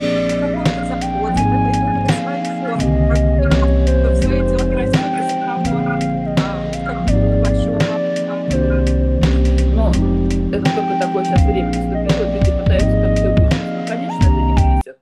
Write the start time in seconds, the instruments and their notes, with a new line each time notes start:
Already playing: upright bass A#1, tine electric piano F3 A#3 C4, soft synth lead D5
0.00 tine electric piano D4 G#4
0.29 closed hi-hat
0.54 soft synth lead F5
0.65 snare, closed hi-hat
1.01 soft synth lead G5, closed hi-hat
1.29 tine electric piano F3 A#3
1.36 upright bass G#1, tine electric piano C4, soft synth lead G#5, closed hi-hat
1.41 tine electric piano D#4 G#4
1.74 closed hi-hat
1.95 upright bass G#1
2.08 soft synth lead F5, snare, closed hi-hat
2.45 closed hi-hat
2.75 upright bass C2, tine electric piano D3 A#3
2.80 tine electric piano D3 D#3 C4, soft synth lead D#5, closed hi-hat
2.84 tine electric piano G4
3.15 closed hi-hat
3.38 soft synth lead C#5
3.47 upright bass C2, tine electric piano C#3 A#3
3.51 tine electric piano E3 C4 C#4 G4, snare, closed hi-hat
3.87 soft synth lead C5, closed hi-hat
4.14 tine electric piano F3
4.18 upright bass F1, tine electric piano G#3 C4, closed hi-hat
4.23 tine electric piano D#4, soft synth lead C5
4.30 tine electric piano G4
4.59 closed hi-hat
4.80 upright bass G1
4.93 soft synth lead G5, snare, closed hi-hat
5.29 closed hi-hat
5.57 tine electric piano F3 A#3
5.64 upright bass A#1, tine electric piano C4, soft synth lead F5, closed hi-hat
5.68 tine electric piano D3
5.73 tine electric piano G#4
6.01 closed hi-hat
6.26 soft synth lead D#5
6.37 snare, closed hi-hat
6.73 soft synth lead F5, closed hi-hat
7.00 tine electric piano F3
7.04 upright bass G#1, tine electric piano A#3, soft synth lead D5, closed hi-hat
7.09 tine electric piano C4 D#4
7.16 tine electric piano G4
7.22 tine electric piano G#4
7.45 closed hi-hat
7.66 upright bass G#1
7.80 snare, closed hi-hat
8.16 closed hi-hat
8.48 upright bass C2, tine electric piano D#3 A#3 C4, closed hi-hat
8.52 tine electric piano D4 F#4, soft synth lead C5
8.62 tine electric piano G4
8.87 closed hi-hat
9.19 upright bass C2, tine electric piano E3 A#3
9.23 tine electric piano C4 C#4, snare, closed hi-hat
9.27 tine electric piano G4
9.45 closed hi-hat
9.58 closed hi-hat
9.87 tine electric piano F3
9.91 upright bass F1, tine electric piano G#3, closed hi-hat
9.95 tine electric piano C4 D#4
10.02 tine electric piano G4
10.30 closed hi-hat
10.53 upright bass G1
10.64 soft synth lead G5, snare, closed hi-hat
11.02 closed hi-hat
11.25 closed hi-hat
11.30 tine electric piano F3
11.34 upright bass A#1, tine electric piano A#3 C4, soft synth lead F5, kick
11.38 tine electric piano D4, closed hi-hat
11.45 tine electric piano G#4
11.73 closed hi-hat
11.95 soft synth lead D#5
12.06 soft synth lead D5, snare, closed hi-hat
12.42 kick, closed hi-hat
12.66 kick
12.71 tine electric piano F3 A#3, soft synth lead D5
12.78 upright bass G#1, tine electric piano C4, soft synth lead D#5, closed hi-hat
12.83 tine electric piano D#4 G4
12.94 tine electric piano G#4
13.16 closed hi-hat
13.37 upright bass G#1, kick
13.50 soft synth lead F5, snare, closed hi-hat
13.87 closed hi-hat
14.09 soft synth lead A#5
14.19 upright bass C2, tine electric piano D#3 A#3 C4, kick, closed hi-hat
14.24 tine electric piano D4 G4
14.56 soft synth lead G5, kick, closed hi-hat